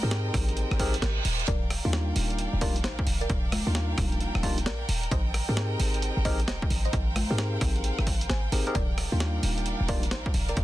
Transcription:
Already playing: A#4 C5 D#5 G5
0.03 G#2 C4 D#4 G4 G#4 A#4
0.11 snare, closed hi-hat
0.34 G#1, kick, cross-stick, open hi-hat
0.49 closed hi-hat
0.57 closed hi-hat, reverse cymbal
0.71 G#1, cross-stick
0.80 C4 D#4 G4 G#4 A#4, kick, open hi-hat
0.94 closed hi-hat
1.02 G#1 G4 A#4, snare, closed hi-hat
1.25 D#1, open hi-hat
1.40 closed hi-hat
1.48 D#1 A#4 D5 F5 G5, kick, closed hi-hat
1.70 cross-stick, open hi-hat
1.85 D#2 G3 A#3 D4 D#4 F4
1.93 snare, closed hi-hat
2.16 D#1, open hi-hat
2.30 closed hi-hat
2.39 closed hi-hat
2.53 D#1
2.61 G3 A#3 D4 D#4 F4 A#4 D5, kick, open hi-hat
2.76 closed hi-hat
2.84 A#1 D#4 C5, snare, closed hi-hat
2.99 kick
3.07 D#1, open hi-hat
3.21 A#4 D5, closed hi-hat
3.30 D#1, kick, closed hi-hat
3.52 cross-stick, open hi-hat, high conga
3.67 D#2 G3 A#3 D4 D#4 F4
3.75 snare, closed hi-hat
3.98 D#1, kick, cross-stick, open hi-hat
4.12 closed hi-hat
4.21 closed hi-hat
4.35 D#1, cross-stick
4.43 G3 A#3 D4 D#4 F4, kick, open hi-hat
4.58 closed hi-hat
4.66 A#1 A#4 D5, snare, closed hi-hat
4.89 D#1, open hi-hat
5.03 closed hi-hat
5.11 G#1 C5 D#5, kick, closed hi-hat
5.34 cross-stick, open hi-hat
5.49 G#2 C4 D#4 G4 G#4 A#4
5.57 snare, closed hi-hat
5.80 G#1, open hi-hat
5.94 closed hi-hat
6.02 closed hi-hat
6.17 G#1
6.25 C4 D#4 G4 G#4 A#4 C5 D#5, kick, open hi-hat
6.40 closed hi-hat
6.48 D#1 C5 D#5, snare, closed hi-hat
6.62 kick
6.70 G#1, open hi-hat
6.85 C5 D#5, closed hi-hat
6.93 G#1 F5, kick, closed hi-hat
7.16 cross-stick, open hi-hat, high conga
7.30 G#2 C4 D#4 G4 G#4 A#4
7.38 snare, closed hi-hat
7.61 G#1, kick, cross-stick, open hi-hat
7.76 closed hi-hat
7.84 closed hi-hat
7.99 G#1, cross-stick
8.07 kick, open hi-hat
8.21 closed hi-hat
8.30 G#1 C5 G#5, snare, closed hi-hat
8.52 G#1 C4 D#4 G4 G#4 A#4, open hi-hat
8.67 C4 D#4 G4 G#4 A#4, closed hi-hat
8.75 D#1 A#4 D5 F5, kick, closed hi-hat
8.98 cross-stick, open hi-hat
9.12 D#2 G3 A#3 D4 D#4 F4
9.20 snare, closed hi-hat
9.43 D#1, open hi-hat
9.58 closed hi-hat
9.66 closed hi-hat
9.80 D#1
9.88 G3 A#3 D4 D#4 F4 A#4 D5, kick, open hi-hat
10.03 closed hi-hat
10.11 A#1 D#4 C5, snare, closed hi-hat
10.26 kick
10.34 D#1, open hi-hat
10.49 A#4 D5, closed hi-hat
10.57 D#1, kick, closed hi-hat

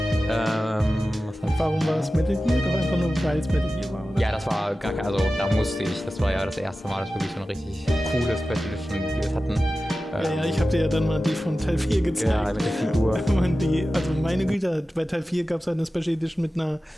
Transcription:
Already playing: G#1 G#2 G#3 D#4 G4 C5 D#5
0.12 G#2 G#3 D#4 B4, kick, closed hi-hat, shaker
0.21 C5
0.32 shaker
0.46 snare, closed hi-hat, shaker
0.79 C2 D#5, kick, shaker
0.99 shaker
1.13 closed hi-hat, shaker
1.33 muted upright bass stroke
1.46 G#1 G5 G#5, kick, snare, shaker
1.81 D4 A#4 F5, snare, closed hi-hat, shaker
2.02 D#5
2.14 B1 D#4 C5, kick, shaker
2.34 G4 D#5, shaker
2.48 C2 C3 G3 D#4 A#4 D#5, kick, closed hi-hat, shaker
2.80 C3 G3 D#4 A#4, closed hi-hat, shaker
3.02 shaker
3.15 snare, closed hi-hat, shaker
3.49 D#5, kick, shaker
3.69 A#1, shaker
3.83 closed hi-hat, shaker
4.16 G1 G5, kick, shaker
4.50 snare, closed hi-hat, shaker
4.83 A#1 A#2 G#3 D4 A#4, shaker
5.03 shaker
5.18 D5, kick, closed hi-hat, shaker
5.50 A#2 G#3 D4 A4, kick, closed hi-hat, shaker
5.58 A#4
5.71 shaker
5.85 snare, closed hi-hat, shaker
6.19 D2 D5, kick, shaker
6.39 shaker
6.52 closed hi-hat, shaker
6.73 muted upright bass stroke
6.85 A#1 G5, snare, shaker
7.20 snare, closed hi-hat, shaker
7.55 D2, shaker
7.73 shaker
7.87 D#2 D#3 A#3 D#4 G4 D5 D#5, kick, closed hi-hat, crash, shaker
8.21 D#3 A#3 G4 D#5, closed hi-hat, shaker
8.55 snare, closed hi-hat, shaker
8.89 D#5, shaker
9.08 C2, shaker
9.22 closed hi-hat, shaker
9.55 A#1 G5, kick, shaker
9.76 shaker
9.89 D5 A#5, snare, closed hi-hat, shaker
10.24 A#4 G5, closed hi-hat, shaker
10.43 G4 D#5, shaker
10.57 G#1 G#2 G#3 C4 D#4 C5, kick, closed hi-hat, shaker
10.91 G#2 G#3 D#4 B4, closed hi-hat, shaker
10.99 C5
11.24 snare, closed hi-hat, shaker
11.58 C2, shaker
11.78 shaker
11.92 kick, closed hi-hat, shaker
12.12 muted upright bass stroke
12.25 G#1 G#5, kick, snare, shaker
12.45 shaker
12.60 D4 A#4 F5, snare, closed hi-hat, shaker
12.80 D#5
12.93 B1 D#4 C5, kick, closed hi-hat, shaker
13.12 G4 D#5, shaker
13.26 C2 C3 G3 A#3 D#4 A#4, kick, closed hi-hat, shaker
13.59 C3 G3 D#4 A#4, closed hi-hat, shaker
13.94 snare, closed hi-hat, shaker
14.28 shaker
14.47 A#1, shaker

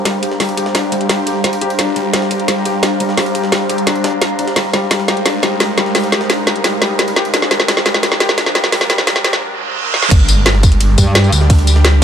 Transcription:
Already playing: G1 G3 D4 G4 C5 F5 A#5
0.05 G3, snare, closed hi-hat, ride
0.23 G4, closed hi-hat, ride
0.32 snare
0.40 G3, snare, closed hi-hat, open hi-hat
0.49 ride
0.57 G4, closed hi-hat, ride
0.66 snare
0.75 D4, snare, closed hi-hat, ride
0.92 D2 G3, closed hi-hat, ride
1.01 closed hi-hat
1.09 G3, snare, closed hi-hat, ride
1.27 G4, closed hi-hat, ride
1.44 G3, snare, closed hi-hat, ride
1.53 ride
1.61 G4, closed hi-hat
1.70 ride
1.79 G1 D4, snare, closed hi-hat, ride
1.96 D2 G3, closed hi-hat, ride
2.13 G3, snare, closed hi-hat, ride
2.22 snare
2.31 G1 G4, closed hi-hat, ride
2.40 closed hi-hat
2.48 G3, snare, closed hi-hat, ride
2.65 G4, closed hi-hat, ride
2.83 D4, snare, closed hi-hat, ride
3.00 G3, closed hi-hat, ride
3.09 snare
3.17 G3, snare, closed hi-hat, open hi-hat
3.26 ride
3.35 G4, closed hi-hat, ride
3.44 snare
3.52 G3, snare, closed hi-hat, ride
3.69 D2 G4, closed hi-hat, ride
3.78 closed hi-hat
3.87 D4, snare, closed hi-hat, ride
3.96 ride
4.04 D4, snare, closed hi-hat, ride
4.21 D4, snare, closed hi-hat, ride
4.39 D4, closed hi-hat, ride
4.47 snare, closed hi-hat
4.56 G#1 G3 G#3 D#4 A#4, snare, closed hi-hat, ride, riser
4.73 D#1 G3, snare, closed hi-hat, ride
4.91 G3, snare, closed hi-hat, ride
5.00 snare
5.08 G#1 G4, snare, closed hi-hat, ride
5.17 closed hi-hat
5.25 D4, snare, closed hi-hat, ride
5.43 G3, snare, closed hi-hat, ride
5.60 G3, snare, closed hi-hat, ride
5.78 G3, snare, closed hi-hat, ride
5.86 snare
5.95 G3, snare, closed hi-hat, open hi-hat
6.04 ride
6.12 G4, snare, closed hi-hat, ride
6.21 snare
6.30 D4, snare, closed hi-hat, ride
6.47 G3, snare, closed hi-hat, ride
6.56 closed hi-hat
6.64 G3, snare, closed hi-hat, ride
6.82 G3, snare, closed hi-hat, ride
6.99 G3, snare, closed hi-hat, ride
7.08 ride
7.16 G4, snare, closed hi-hat
7.25 ride
7.34 D4, snare, closed hi-hat, ride
7.42 snare
7.51 G3, snare, closed hi-hat, ride
7.60 snare
7.68 G3, snare, closed hi-hat, ride
7.77 snare
7.86 G#1 G3, snare, closed hi-hat, ride
7.94 snare, closed hi-hat
8.03 G3, snare, closed hi-hat, ride
8.12 snare
8.20 G4, snare, closed hi-hat, ride
8.29 snare
8.38 D4, snare, closed hi-hat, ride
8.46 snare
8.55 G3, snare, closed hi-hat, ride
8.64 snare
8.72 G3, snare, closed hi-hat, open hi-hat
8.81 snare, ride
8.90 G3, snare, closed hi-hat, ride
8.98 snare
9.07 G3, snare, closed hi-hat, ride
9.16 snare
9.24 G#1 G4, snare, closed hi-hat, ride
9.33 snare, closed hi-hat
9.42 reverse cymbal
9.94 snare
10.03 snare
10.11 G1 G3 D4 G4, kick, closed hi-hat, ride, crash, sub drop
10.29 closed hi-hat, ride, tambourine
10.46 snare, closed hi-hat, ride
10.55 snare
10.63 kick, closed hi-hat, ride, tambourine
10.72 closed hi-hat
10.80 closed hi-hat, ride
10.98 G2, kick, closed hi-hat, ride, tambourine
11.15 snare, closed hi-hat, ride
11.24 tambourine
11.32 D2, closed hi-hat, ride, tambourine
11.41 snare
11.50 kick, closed hi-hat, open hi-hat
11.59 ride
11.67 closed hi-hat, ride, tambourine
11.76 snare
11.85 snare, closed hi-hat, ride
11.92 C#2

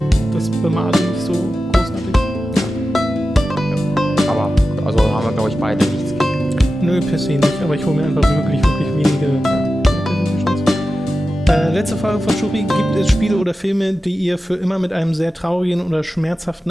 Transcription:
Already playing: A1 A2 D3 F#3 A3 F#4 A4 C5
0.12 A1 A2, kick, closed hi-hat
0.32 E3 E4
0.52 C4, closed hi-hat
0.73 E4 A4
0.92 E4 B4 D5, snare, closed hi-hat
1.13 C4 E4
1.33 E3, closed hi-hat
1.53 E4
1.73 E2 A2 E3 E5, kick, closed hi-hat
1.94 E3 E4, snare
2.14 C4 C5, kick, closed hi-hat
2.35 E4 A4
2.55 E4, snare, closed hi-hat
2.75 C4 E4
2.95 E3 B4 E5, closed hi-hat
3.16 E4
3.36 G1 G2 D5, kick, closed hi-hat
3.50 C5
3.56 D3 D4 B4
3.77 F3 B3, closed hi-hat
3.96 D4 C5
4.17 B3 B4 D5, snare, closed hi-hat
4.37 F3 D4
4.57 D3 B4, kick, closed hi-hat
4.77 B3 D4
4.97 D2 G2 D3 B4, kick, closed hi-hat
5.17 D3 D4, snare
5.38 F3, closed hi-hat
5.58 D4
5.79 B2 B4, snare, closed hi-hat
5.99 F3 D4
6.19 D3 C5, closed hi-hat
6.40 B3 D4
6.60 C2 C3, kick, closed hi-hat
6.81 G3 E4
7.01 C4 D4, closed hi-hat
7.21 E4 G4
7.42 E4 G4 D5, snare, closed hi-hat
7.62 C4 E4
7.82 G3 G4, closed hi-hat
8.02 E4
8.22 G2 C3 G3 E5, kick, closed hi-hat
8.42 G3 E4
8.63 C4 D4 C5, kick, closed hi-hat
8.84 E4 G4
9.04 E4 G4, snare, closed hi-hat
9.24 C4 E4
9.44 G3 G4 E5, closed hi-hat
9.65 E4
9.85 G1 G2 D5, kick, closed hi-hat
10.05 D3 D4 B4
10.25 B3, closed hi-hat
10.46 D4 G4 C5
10.66 D4 G4 D5, snare, closed hi-hat
10.87 B3 D4
11.06 D3 G4, closed hi-hat
11.27 D4
11.46 D2 G2 D3 F5, kick, closed hi-hat
11.68 D3 D4
11.87 B2, closed hi-hat
12.08 D4 G4
12.28 D4 G4, snare, closed hi-hat
12.48 A3 D4
12.68 D3 G4 C5, closed hi-hat
12.89 D4
13.09 A1 A2, kick, closed hi-hat
13.30 E3 E4

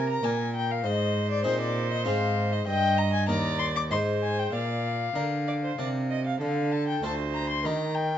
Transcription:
Already playing: C3 A#4
0.09 A#5
0.23 A#2 A#3 G4 A#4 G#5
0.56 G5
0.71 F5
0.84 G#2 C5 D#5
1.31 D5
1.44 A#2 C4 D#4 G#4 C5
1.61 D5
1.92 D#5
2.05 G#2 C4 D#4 G#4 F5
2.52 D#5
2.67 G2 D#5 G5
2.98 A#5
3.13 G#5
3.28 D#2 A#3 D#4 A#4 D5 A#5
3.59 C6
3.76 D6
3.91 G#2 G#3 D#4 C5 C6
4.22 G#5
4.39 G5
4.52 A#2 D5 F5
5.15 D3 D4 A#4
5.48 D5
5.64 C5
5.79 C3 D4 A#4 D5
6.10 D#5
6.26 F5
6.41 D3 A4 F5
6.72 A5
6.88 G5
7.03 D2 F4 A4 C5 A5
7.34 A#5
7.50 C6
7.64 D#3 D#4 G4 A#4 A#5
7.95 G5

